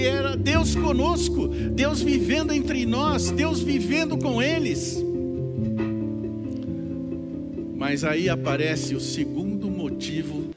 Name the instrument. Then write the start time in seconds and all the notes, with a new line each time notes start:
felt piano
Already playing: G2 E4 F4 G4
0.13 E4
0.35 G2
0.53 D2
0.75 F4
0.95 E4
1.16 F4
1.37 D4
1.59 A2
1.79 D4
2.00 F4
2.21 E4
2.41 F4
2.64 D4
2.85 A2
3.06 F2
3.28 F4
3.48 E4
3.70 F4
3.89 C4
4.11 C3
4.32 C4
4.51 F4
4.73 E4
4.95 F4
5.14 C4
5.37 C3
5.57 A2
5.79 E4
6.01 D4
6.24 E4
6.44 C4
6.68 E3
6.91 C4
7.11 E4
7.33 D4
7.57 E4
7.79 C4
8.03 E3
8.25 C3
8.49 E4
8.73 D4
8.95 E4
9.20 D4
9.44 G3
9.67 D4
9.91 E4
10.16 D4
10.38 E4